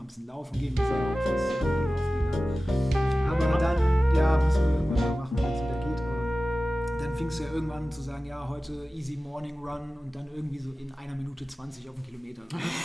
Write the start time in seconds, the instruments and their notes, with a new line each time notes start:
0.53 upright bass A#1, open hi-hat
0.76 muted trumpet G4, kick, ride
0.90 grand piano F3 A#3 D#4 G#4 C5
1.15 muted trumpet C5
1.25 grand piano G3 C4 F4 A#4 C#5, closed hi-hat
1.48 muted upright bass stroke, snare
1.61 upright bass F1, grand piano D#3 G#3 C#4 G4 A#4, muted trumpet A#4, open hi-hat
1.86 muted trumpet G#4
1.97 open hi-hat
2.20 kick
2.33 grand piano D#3 G#3 C#4 G4 A#4, closed hi-hat
2.56 open hi-hat
2.67 upright bass C2, grand piano G3 C4 F4 A#4 D5, open hi-hat
2.91 muted trumpet G4, kick, ride
3.27 muted trumpet C5, kick
3.40 grand piano F3 A#3 E4 A4 C5, closed hi-hat
3.64 open hi-hat
3.76 upright bass C2, muted trumpet A4, open hi-hat
4.02 muted trumpet A#4
4.15 grand piano G3 C4 F4 A#4 D5, closed hi-hat
4.41 open hi-hat
4.54 grand piano G3 C4 F4 A#4 D5, open hi-hat
4.79 upright bass A1
4.90 grand piano A#2 A#3
4.95 upright bass A#1, grand piano C#4 F4, muted trumpet A#4, kick, snare
5.02 grand piano F5
5.31 grand piano A#2 A#3
5.37 upright bass A#1, grand piano C#4 F4, muted trumpet A#4, kick, crash
5.43 grand piano F5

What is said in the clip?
ein bisschen laufen gehen. Wir sind ja auch öfters zusammen dann laufen gegangen. Aber dann, ja, müssen wir irgendwann mal wachen, wenn es wieder geht. Aber dann fingst du ja irgendwann an zu sagen, ja, heute easy morning run und dann irgendwie so in einer Minute 20 auf den Kilometer.